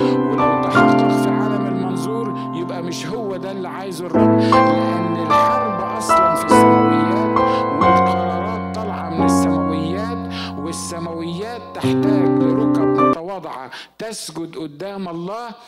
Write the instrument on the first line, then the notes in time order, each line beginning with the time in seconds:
grand piano
Already playing: C3 B3 D4 E4 G4 A4 B4 C5 E5 F#5 G5 A5 B5 C6
0.38 D5 A5 D6
0.74 C3 A3 D4 F4 A4 F5 C6 F6
4.14 A2 A3 B3 E4 A4
4.52 C5 G5 C6
5.30 D5 A5 D6
6.09 E5 B5 E6
6.49 A2 A3 B3 E4 A4 B4 F#5 B5
7.36 C5 G5 C6
7.80 F#2 C#4 F4 A#4 C5 F#5 C6
9.17 F#2 C#4 F4 A#4 C#5 G#5 C#6
11.83 C3
12.02 D4
12.22 G4
12.40 C4
12.61 D4
12.80 G4
12.98 C4 D5 D6